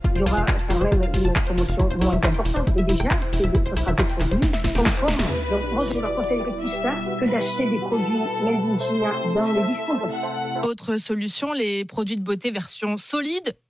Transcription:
0.04 F4, kick, closed hi-hat
0.15 F1 C5, closed hi-hat
0.26 C2 F4, cross-stick, open hi-hat
0.37 F1 F5, closed hi-hat
0.48 F4, kick, clap, closed hi-hat
0.59 A5, closed hi-hat
0.70 F1 F4, cross-stick, open hi-hat
0.81 F1 C5, closed hi-hat
0.92 F4, kick, cross-stick, closed hi-hat
1.03 F5, closed hi-hat
1.14 F1 F4, kick, open hi-hat
1.25 F1 A5, closed hi-hat
1.36 F4, kick, clap, closed hi-hat
1.47 C5, closed hi-hat
1.58 F1 F4, open hi-hat
1.69 F1 F5, closed hi-hat
1.79 E4, kick, closed hi-hat
1.90 E1 C5, closed hi-hat
2.01 B1 E4, cross-stick, open hi-hat
2.12 E1 E5, closed hi-hat
2.23 E4, kick, clap, closed hi-hat
2.34 G5, closed hi-hat
2.45 E1 E4, open hi-hat
2.56 E1 C5, closed hi-hat
2.67 E4, kick, closed hi-hat
2.78 E5, closed hi-hat
2.89 E1 E4, open hi-hat
3.00 E1 G5, cross-stick, closed hi-hat
3.11 E4, kick, clap, closed hi-hat
3.22 C5, closed hi-hat
3.33 E1 E4, open hi-hat
3.44 E1 E5, closed hi-hat
3.55 E4, kick, closed hi-hat
3.66 E1 C5, closed hi-hat
3.77 B1 E4, cross-stick, open hi-hat
3.87 E1 E5, closed hi-hat
3.98 E4, kick, clap, closed hi-hat
4.09 G5, closed hi-hat
4.20 E1 E4, cross-stick, clap, open hi-hat
4.31 E1 C5, closed hi-hat
4.42 E4, kick, snare, closed hi-hat
4.53 E5, snare, closed hi-hat
4.64 E1 E4, kick, snare, open hi-hat
4.75 E1 G5, snare, closed hi-hat
4.86 E4, kick, snare, clap, closed hi-hat
4.97 C5, closed hi-hat
5.08 E1 E4, snare, open hi-hat
5.19 E1 E5, snare, closed hi-hat
5.30 B2 G3 E4 F#4 G4 B4 E5, sub drop
5.41 E4
5.52 E4
5.63 D4 G4 B4 D5
5.74 E4
5.85 E4
5.96 E4 D5
6.07 E4 G4 B4 E5
6.17 E4
6.28 E4
6.40 G4 B4 E5 G5
6.51 E4
6.61 E4 E5
6.72 G4 B4 E5 G5
6.83 E4
6.94 E4
7.05 F#4 G4 B4 F#5
7.16 B4
7.27 B4
7.38 E4 G4 B4 E5
7.49 B4
7.60 B4
7.71 B4
7.82 F#4 G4 B4 F#5
7.93 A4 B4
8.04 B4
8.15 A4 E5 F#5 A5
8.26 B4
8.36 B4
8.47 A4 E5 F#5 A5
8.58 B4
8.69 B4
8.80 C3 A3 E4 A4 C5 E5 A5
8.91 A4
9.02 A4
9.13 G4 C5 E5 G5
9.24 A4
9.35 A4
9.46 A4 E5
9.57 A4 C5 E5 A5
9.68 A4
9.79 A4
9.90 C5 E5 A5 C6
10.00 A4
10.12 A4 F#5
10.23 C5 E5 A5 C6
10.33 A4
10.44 A4
10.55 F#3 E4 A4 C5 E5

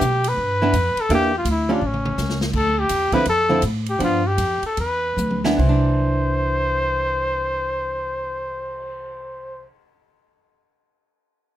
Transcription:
Already playing: G4
0.01 B2, hi-hat pedal
0.24 B4, ride
0.37 G2
0.62 E3 B3 D4
0.73 F2, hi-hat pedal, ride
0.96 muted upright bass stroke, ride
1.01 A4
1.09 E2 E3 A#3 D4 G4, ride
1.14 G4
1.38 F4
1.45 D2, hi-hat pedal, ride
1.51 E4
1.69 G3 C#4 D4 F4
1.81 A1
1.86 C#4
1.94 mid tom
2.05 mid tom
2.18 C#2, snare, hi-hat pedal
2.30 snare
2.41 snare
2.53 D2 A4, kick, crash
2.79 G4
2.89 E2, hi-hat pedal, ride
3.12 D3 F3 C4 E4 B4, muted upright bass stroke, kick, ride
3.25 F2 A4, ride
3.49 D3 F3 C4 E4
3.62 A2, hi-hat pedal, ride
3.86 G4, ride
3.99 G2 F3 B3 D4, ride
4.04 F4
4.27 G4
4.38 F2, hi-hat pedal, ride
4.62 A4, muted upright bass stroke, ride
4.77 E2 B4, ride
5.17 D2, hi-hat pedal, high tom
5.31 high tom
5.44 E3 B3 D4, snare
5.57 C2 E3 C5, kick, crash
5.69 D4
5.85 cymbal swell

